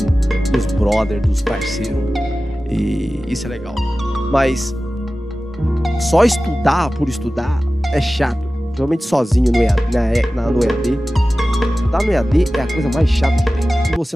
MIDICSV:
0, 0, Header, 1, 7, 480
1, 0, Start_track
1, 0, Key_signature, -5, "minor"
1, 0, Tempo, 461538
1, 86, Time_signature, 4, 2, 24, 8
1, 14520, End_track
2, 0, Start_track
2, 0, Title_t, "Synth pluck"
2, 0, Program_c, 0, 84
2, 2240, Note_on_c, 0, 77, 83
2, 2498, Note_off_c, 0, 77, 0
2, 3918, Note_on_c, 0, 82, 87
2, 4145, Note_off_c, 0, 82, 0
2, 4153, Note_on_c, 0, 85, 78
2, 4257, Note_off_c, 0, 85, 0
2, 4316, Note_on_c, 0, 85, 73
2, 4373, Note_off_c, 0, 85, 0
2, 6083, Note_on_c, 0, 77, 81
2, 6340, Note_off_c, 0, 77, 0
2, 6567, Note_on_c, 0, 77, 89
2, 6822, Note_off_c, 0, 77, 0
2, 8154, Note_on_c, 0, 77, 84
2, 8484, Note_off_c, 0, 77, 0
2, 9921, Note_on_c, 0, 77, 86
2, 10179, Note_off_c, 0, 77, 0
2, 11601, Note_on_c, 0, 82, 93
2, 11826, Note_off_c, 0, 82, 0
2, 11839, Note_on_c, 0, 85, 87
2, 11940, Note_off_c, 0, 85, 0
2, 11993, Note_on_c, 0, 85, 74
2, 12052, Note_off_c, 0, 85, 0
2, 13765, Note_on_c, 0, 77, 86
2, 14021, Note_off_c, 0, 77, 0
2, 14245, Note_on_c, 0, 77, 93
2, 14501, Note_off_c, 0, 77, 0
2, 14520, End_track
3, 0, Start_track
3, 0, Title_t, "Ambient pad"
3, 0, Program_c, 1, 92
3, 0, Note_on_c, 1, 56, 78
3, 0, Note_on_c, 1, 61, 69
3, 0, Note_on_c, 1, 63, 73
3, 0, Note_on_c, 1, 73, 87
3, 82, Note_on_c, 1, 65, 69
3, 1970, Note_off_c, 1, 61, 0
3, 1974, Note_off_c, 1, 63, 0
3, 1977, Note_off_c, 1, 56, 0
3, 1979, Note_off_c, 1, 73, 0
3, 1985, Note_off_c, 1, 65, 0
3, 2002, Note_on_c, 1, 70, 63
3, 2003, Note_on_c, 1, 65, 66
3, 2006, Note_on_c, 1, 56, 73
3, 2009, Note_on_c, 1, 72, 81
3, 3908, Note_off_c, 1, 72, 0
3, 3934, Note_on_c, 1, 85, 85
3, 5806, Note_off_c, 1, 65, 0
3, 5854, Note_on_c, 1, 65, 69
3, 5860, Note_on_c, 1, 63, 66
3, 9163, Note_off_c, 1, 70, 0
3, 9164, Note_off_c, 1, 56, 0
3, 9169, Note_off_c, 1, 85, 0
3, 9177, Note_off_c, 1, 65, 0
3, 9179, Note_off_c, 1, 63, 0
3, 9683, Note_on_c, 1, 58, 79
3, 9683, Note_on_c, 1, 65, 75
3, 9684, Note_on_c, 1, 68, 74
3, 9685, Note_on_c, 1, 72, 81
3, 13487, Note_off_c, 1, 72, 0
3, 13537, Note_on_c, 1, 73, 84
3, 13538, Note_on_c, 1, 63, 71
3, 14520, Note_off_c, 1, 58, 0
3, 14520, Note_off_c, 1, 63, 0
3, 14520, Note_off_c, 1, 65, 0
3, 14520, Note_off_c, 1, 68, 0
3, 14520, Note_off_c, 1, 73, 0
3, 14520, End_track
4, 0, Start_track
4, 0, Title_t, "Synth texture"
4, 0, Program_c, 2, 99
4, 9679, Note_on_c, 2, 68, 86
4, 9683, Note_on_c, 2, 56, 86
4, 14520, Note_off_c, 2, 56, 0
4, 14520, Note_off_c, 2, 68, 0
4, 14520, End_track
5, 0, Start_track
5, 0, Title_t, "Felt piano"
5, 0, Program_c, 3, 0
5, 0, Note_on_c, 3, 54, 88
5, 0, Note_on_c, 3, 61, 82
5, 0, Note_on_c, 3, 68, 99
5, 1242, Note_off_c, 3, 54, 0
5, 1263, Note_off_c, 3, 61, 0
5, 1282, Note_off_c, 3, 68, 0
5, 1963, Note_on_c, 3, 49, 65
5, 2004, Note_on_c, 3, 60, 59
5, 2044, Note_on_c, 3, 68, 70
5, 5804, Note_off_c, 3, 49, 0
5, 5806, Note_on_c, 3, 51, 70
5, 5824, Note_off_c, 3, 60, 0
5, 5844, Note_off_c, 3, 68, 0
5, 5848, Note_on_c, 3, 58, 64
5, 5887, Note_on_c, 3, 65, 73
5, 9186, Note_off_c, 3, 51, 0
5, 9207, Note_off_c, 3, 58, 0
5, 9227, Note_off_c, 3, 65, 0
5, 10862, Note_on_c, 3, 49, 74
5, 10885, Note_on_c, 3, 60, 70
5, 10906, Note_on_c, 3, 68, 84
5, 10983, Note_off_c, 3, 49, 0
5, 10998, Note_on_c, 3, 49, 82
5, 11015, Note_off_c, 3, 60, 0
5, 11026, Note_off_c, 3, 68, 0
5, 11039, Note_on_c, 3, 60, 80
5, 11080, Note_on_c, 3, 68, 96
5, 12765, Note_off_c, 3, 49, 0
5, 12785, Note_off_c, 3, 60, 0
5, 12792, Note_on_c, 3, 49, 79
5, 12806, Note_off_c, 3, 68, 0
5, 12811, Note_on_c, 3, 60, 70
5, 12828, Note_on_c, 3, 68, 87
5, 12929, Note_off_c, 3, 49, 0
5, 12939, Note_off_c, 3, 60, 0
5, 12947, Note_off_c, 3, 68, 0
5, 14520, End_track
6, 0, Start_track
6, 0, Title_t, "808-style bass"
6, 0, Program_c, 4, 38
6, 86, Note_on_c, 4, 32, 87
6, 1989, Note_off_c, 4, 32, 0
6, 2010, Note_on_c, 4, 34, 80
6, 3910, Note_off_c, 4, 34, 0
6, 3927, Note_on_c, 4, 34, 83
6, 5829, Note_off_c, 4, 34, 0
6, 5851, Note_on_c, 4, 37, 89
6, 7751, Note_off_c, 4, 37, 0
6, 7770, Note_on_c, 4, 37, 85
6, 9208, Note_off_c, 4, 37, 0
6, 9689, Note_on_c, 4, 34, 87
6, 11590, Note_off_c, 4, 34, 0
6, 11608, Note_on_c, 4, 34, 92
6, 13510, Note_off_c, 4, 34, 0
6, 13532, Note_on_c, 4, 37, 93
6, 14520, Note_off_c, 4, 37, 0
6, 14520, End_track
7, 0, Start_track
7, 0, Title_t, "Drums"
7, 85, Note_on_c, 9, 36, 115
7, 189, Note_off_c, 9, 36, 0
7, 235, Note_on_c, 9, 42, 33
7, 320, Note_on_c, 9, 37, 58
7, 320, Note_on_c, 9, 75, 56
7, 339, Note_off_c, 9, 42, 0
7, 424, Note_off_c, 9, 37, 0
7, 424, Note_off_c, 9, 75, 0
7, 472, Note_on_c, 9, 42, 54
7, 563, Note_on_c, 9, 37, 99
7, 576, Note_off_c, 9, 42, 0
7, 667, Note_off_c, 9, 37, 0
7, 718, Note_on_c, 9, 42, 33
7, 808, Note_on_c, 9, 36, 57
7, 822, Note_off_c, 9, 42, 0
7, 912, Note_off_c, 9, 36, 0
7, 956, Note_on_c, 9, 42, 57
7, 956, Note_on_c, 9, 75, 66
7, 1060, Note_off_c, 9, 42, 0
7, 1060, Note_off_c, 9, 75, 0
7, 1288, Note_on_c, 9, 36, 105
7, 1392, Note_off_c, 9, 36, 0
7, 1437, Note_on_c, 9, 42, 54
7, 1525, Note_on_c, 9, 37, 102
7, 1541, Note_off_c, 9, 42, 0
7, 1629, Note_off_c, 9, 37, 0
7, 1679, Note_on_c, 9, 42, 47
7, 1679, Note_on_c, 9, 75, 68
7, 1783, Note_off_c, 9, 42, 0
7, 1783, Note_off_c, 9, 75, 0
7, 1918, Note_on_c, 9, 42, 54
7, 2022, Note_off_c, 9, 42, 0
7, 2159, Note_on_c, 9, 42, 30
7, 2263, Note_off_c, 9, 42, 0
7, 2402, Note_on_c, 9, 42, 48
7, 2506, Note_off_c, 9, 42, 0
7, 2643, Note_on_c, 9, 42, 28
7, 2747, Note_off_c, 9, 42, 0
7, 2883, Note_on_c, 9, 42, 52
7, 2987, Note_off_c, 9, 42, 0
7, 3361, Note_on_c, 9, 42, 48
7, 3465, Note_off_c, 9, 42, 0
7, 3602, Note_on_c, 9, 42, 38
7, 3706, Note_off_c, 9, 42, 0
7, 3841, Note_on_c, 9, 42, 52
7, 3945, Note_off_c, 9, 42, 0
7, 4083, Note_on_c, 9, 42, 28
7, 4187, Note_off_c, 9, 42, 0
7, 4320, Note_on_c, 9, 42, 48
7, 4424, Note_off_c, 9, 42, 0
7, 4561, Note_on_c, 9, 42, 29
7, 4665, Note_off_c, 9, 42, 0
7, 4797, Note_on_c, 9, 42, 52
7, 4901, Note_off_c, 9, 42, 0
7, 5279, Note_on_c, 9, 42, 50
7, 5383, Note_off_c, 9, 42, 0
7, 5519, Note_on_c, 9, 42, 41
7, 5623, Note_off_c, 9, 42, 0
7, 5761, Note_on_c, 9, 42, 53
7, 5865, Note_off_c, 9, 42, 0
7, 5998, Note_on_c, 9, 42, 28
7, 6102, Note_off_c, 9, 42, 0
7, 6237, Note_on_c, 9, 42, 49
7, 6341, Note_off_c, 9, 42, 0
7, 6474, Note_on_c, 9, 42, 28
7, 6578, Note_off_c, 9, 42, 0
7, 6714, Note_on_c, 9, 42, 52
7, 6818, Note_off_c, 9, 42, 0
7, 7196, Note_on_c, 9, 42, 50
7, 7300, Note_off_c, 9, 42, 0
7, 7437, Note_on_c, 9, 42, 40
7, 7541, Note_off_c, 9, 42, 0
7, 7679, Note_on_c, 9, 42, 52
7, 7783, Note_off_c, 9, 42, 0
7, 7920, Note_on_c, 9, 42, 27
7, 8024, Note_off_c, 9, 42, 0
7, 8157, Note_on_c, 9, 42, 50
7, 8261, Note_off_c, 9, 42, 0
7, 8397, Note_on_c, 9, 42, 26
7, 8501, Note_off_c, 9, 42, 0
7, 8637, Note_on_c, 9, 42, 48
7, 8741, Note_off_c, 9, 42, 0
7, 9118, Note_on_c, 9, 42, 47
7, 9222, Note_off_c, 9, 42, 0
7, 9689, Note_on_c, 9, 36, 114
7, 9793, Note_off_c, 9, 36, 0
7, 9840, Note_on_c, 9, 42, 32
7, 9926, Note_on_c, 9, 75, 55
7, 9944, Note_off_c, 9, 42, 0
7, 10030, Note_off_c, 9, 75, 0
7, 10080, Note_on_c, 9, 42, 57
7, 10081, Note_on_c, 9, 36, 106
7, 10167, Note_on_c, 9, 37, 100
7, 10184, Note_off_c, 9, 42, 0
7, 10185, Note_off_c, 9, 36, 0
7, 10271, Note_off_c, 9, 37, 0
7, 10320, Note_on_c, 9, 42, 30
7, 10424, Note_off_c, 9, 42, 0
7, 10557, Note_on_c, 9, 42, 59
7, 10557, Note_on_c, 9, 75, 66
7, 10560, Note_on_c, 9, 36, 62
7, 10645, Note_on_c, 9, 37, 67
7, 10661, Note_off_c, 9, 42, 0
7, 10661, Note_off_c, 9, 75, 0
7, 10664, Note_off_c, 9, 36, 0
7, 10749, Note_off_c, 9, 37, 0
7, 11038, Note_on_c, 9, 42, 57
7, 11124, Note_on_c, 9, 37, 102
7, 11142, Note_off_c, 9, 42, 0
7, 11228, Note_off_c, 9, 37, 0
7, 11277, Note_on_c, 9, 42, 46
7, 11381, Note_off_c, 9, 42, 0
7, 11516, Note_on_c, 9, 42, 57
7, 11608, Note_on_c, 9, 36, 122
7, 11620, Note_off_c, 9, 42, 0
7, 11712, Note_off_c, 9, 36, 0
7, 11756, Note_on_c, 9, 42, 34
7, 11847, Note_on_c, 9, 37, 62
7, 11847, Note_on_c, 9, 75, 54
7, 11860, Note_off_c, 9, 42, 0
7, 11951, Note_off_c, 9, 37, 0
7, 11951, Note_off_c, 9, 75, 0
7, 11999, Note_on_c, 9, 42, 57
7, 12085, Note_on_c, 9, 37, 111
7, 12103, Note_off_c, 9, 42, 0
7, 12189, Note_off_c, 9, 37, 0
7, 12241, Note_on_c, 9, 42, 32
7, 12328, Note_on_c, 9, 36, 60
7, 12345, Note_off_c, 9, 42, 0
7, 12432, Note_off_c, 9, 36, 0
7, 12480, Note_on_c, 9, 42, 56
7, 12480, Note_on_c, 9, 75, 66
7, 12584, Note_off_c, 9, 42, 0
7, 12584, Note_off_c, 9, 75, 0
7, 12808, Note_on_c, 9, 36, 105
7, 12912, Note_off_c, 9, 36, 0
7, 12960, Note_on_c, 9, 42, 57
7, 13046, Note_on_c, 9, 37, 105
7, 13064, Note_off_c, 9, 42, 0
7, 13150, Note_off_c, 9, 37, 0
7, 13202, Note_on_c, 9, 42, 47
7, 13202, Note_on_c, 9, 75, 67
7, 13306, Note_off_c, 9, 42, 0
7, 13306, Note_off_c, 9, 75, 0
7, 13443, Note_on_c, 9, 42, 60
7, 13530, Note_on_c, 9, 36, 126
7, 13547, Note_off_c, 9, 42, 0
7, 13634, Note_off_c, 9, 36, 0
7, 13681, Note_on_c, 9, 42, 32
7, 13767, Note_on_c, 9, 75, 49
7, 13785, Note_off_c, 9, 42, 0
7, 13871, Note_off_c, 9, 75, 0
7, 13918, Note_on_c, 9, 42, 55
7, 13923, Note_on_c, 9, 36, 107
7, 14007, Note_on_c, 9, 37, 108
7, 14022, Note_off_c, 9, 42, 0
7, 14027, Note_off_c, 9, 36, 0
7, 14111, Note_off_c, 9, 37, 0
7, 14161, Note_on_c, 9, 42, 32
7, 14265, Note_off_c, 9, 42, 0
7, 14402, Note_on_c, 9, 42, 60
7, 14402, Note_on_c, 9, 75, 65
7, 14403, Note_on_c, 9, 36, 65
7, 14488, Note_on_c, 9, 37, 70
7, 14506, Note_off_c, 9, 42, 0
7, 14506, Note_off_c, 9, 75, 0
7, 14507, Note_off_c, 9, 36, 0
7, 14520, Note_off_c, 9, 37, 0
7, 14520, End_track
0, 0, End_of_file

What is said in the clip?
do- dos brother, dos parceiros. E isso é legal. Mas só estudar por estudar é chato. Principalmente sozinho no EAD, na, na- no EAD. Estudar no EAD é a coisa mais chata que tem. E você